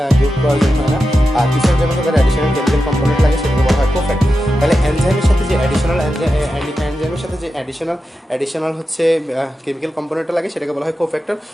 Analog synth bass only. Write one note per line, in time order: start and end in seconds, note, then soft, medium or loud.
0.11 0.21 C2 loud
0.37 0.57 C2 loud
0.62 0.83 C2 medium
0.88 0.98 G1 medium
1.14 1.24 C2 medium
1.39 1.60 C2 loud
1.65 1.75 C2 medium
1.78 1.88 C2 loud
1.91 2.01 C2 loud
2.16 2.37 C2 loud
2.42 2.52 C2 loud
2.68 2.78 C2 medium
2.93 3.14 C2 loud
3.19 3.29 C2 loud
3.45 3.65 C2 loud
3.70 3.80 G1 medium
3.83 3.93 G1 loud
3.96 4.16 G1 medium
4.21 4.32 C2 loud
4.47 4.67 C2 loud
4.73 4.93 C2 medium
4.98 5.09 G1 medium
5.24 5.34 C2 medium
5.50 5.70 C2 loud
5.75 5.85 C2 medium
5.88 5.98 C2 loud
6.01 6.11 C2 loud
6.27 6.47 C2 loud
6.52 6.62 C2 loud
6.78 6.88 C2 loud
7.04 7.24 C2 loud
7.29 7.39 C2 medium
7.55 7.75 C2 loud
7.80 7.91 C2 medium
7.93 8.04 C2 medium
8.06 8.27 C2 medium